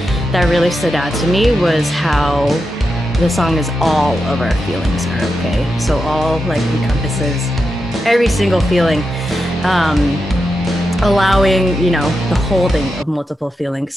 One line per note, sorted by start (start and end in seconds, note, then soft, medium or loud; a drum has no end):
0.08 0.40 C2 loud
0.08 0.42 C3 loud
0.08 kick loud
0.08 crash medium
0.42 1.06 D2 loud
0.42 1.09 D3 loud
0.42 kick loud
0.42 crash medium
0.77 crash medium
1.10 1.42 C2 medium
1.10 1.44 C3 medium
1.10 snare loud
1.10 crash medium
1.44 2.09 D2 loud
1.44 2.11 D3 loud
1.44 kick loud
1.44 crash medium
1.65 snare soft
1.79 crash medium
2.12 2.44 C2 loud
2.12 2.45 C3 loud
2.12 kick loud
2.12 crash soft
2.47 muted picked electric bass stroke soft
2.47 muted distorted electric guitar stroke medium
2.47 snare loud
2.47 crash medium
2.81 3.12 A#1 loud
2.81 3.14 A#2 loud
2.81 kick loud
2.81 crash medium
3.15 3.47 F1 loud
3.15 3.48 F2 loud
3.15 kick loud
3.15 crash medium
3.49 3.81 C2 loud
3.49 3.82 C3 loud
3.49 crash soft
3.83 4.47 F1 loud
3.83 4.51 F2 loud
3.83 snare loud
3.83 crash medium
4.17 crash medium
4.51 4.83 G1 medium
4.51 4.85 G2 loud
4.51 kick loud
4.51 crash medium
4.85 5.49 F1 loud
4.85 5.52 F2 loud
4.85 kick loud
4.85 crash medium
5.19 snare loud
5.19 crash medium
5.53 5.85 A#1 loud
5.53 5.87 A#2 loud
5.53 kick medium
5.53 crash medium
5.87 6.52 C2 loud
5.87 6.55 C3 loud
5.87 kick loud
5.87 crash medium
6.21 crash medium
6.55 6.88 A#1 loud
6.55 6.89 A#2 loud
6.55 snare loud
6.55 crash medium
6.90 7.54 C2 loud
6.90 7.57 C3 loud
6.90 kick loud
6.90 crash medium
7.09 snare soft
7.23 crash medium
7.57 7.89 A#1 loud
7.57 7.91 A#2 loud
7.57 kick loud
7.57 crash medium
7.91 muted distorted electric guitar stroke medium
7.91 muted picked electric bass stroke soft
7.91 snare loud
7.91 crash medium
8.26 8.58 G1 loud
8.26 8.60 G2 loud
8.26 kick loud
8.26 crash medium
8.60 8.92 F1 loud
8.60 8.94 F2 loud
8.60 kick loud
8.60 crash medium
8.94 9.26 C2 loud
8.94 9.28 C3 loud
8.94 crash medium
9.28 9.93 F1 loud
9.28 9.96 F2 loud
9.28 snare loud
9.28 crash medium
9.63 crash medium
9.82 snare soft
9.97 10.28 G1 medium
9.97 10.30 G2 loud
9.97 kick loud
9.97 crash medium
10.31 10.95 F1 loud
10.31 10.98 F2 loud
10.31 kick loud
10.31 crash medium
10.65 snare loud
10.65 crash medium
10.98 11.31 A#1 loud
10.98 11.32 A#2 loud
10.98 kick medium
10.98 crash medium
11.32 11.97 C2 loud
11.32 12.01 C3 loud
11.32 kick loud
11.32 crash medium
11.67 crash medium
12.01 12.33 A#1 loud
12.01 12.35 A#2 loud
12.01 snare loud
12.01 crash medium
12.35 12.67 C2 loud
12.35 12.69 C3 loud
12.35 kick loud
12.35 crash medium
12.55 snare soft
12.69 13.01 G1 medium
12.69 13.03 G2 loud
12.69 kick loud
12.69 crash medium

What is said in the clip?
that really stood out to me was how the song is all of our feelings are okay. So all like encompasses every single feeling, um, allowing you know the holding of multiple feelings.